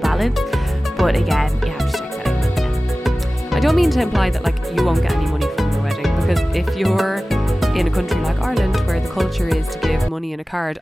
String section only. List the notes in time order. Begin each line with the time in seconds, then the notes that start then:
0.04 E3 A3 C#4 F#4
2.25 D#3 F#3 B3
5.09 C#3 E3 G#3 E4
7.30 D#3 B3 F#4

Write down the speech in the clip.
balance, but again, you have to check that out with them. I don't mean to imply that like you won't get any money from your wedding because if you're in a country like Ireland where the culture is to give money in a card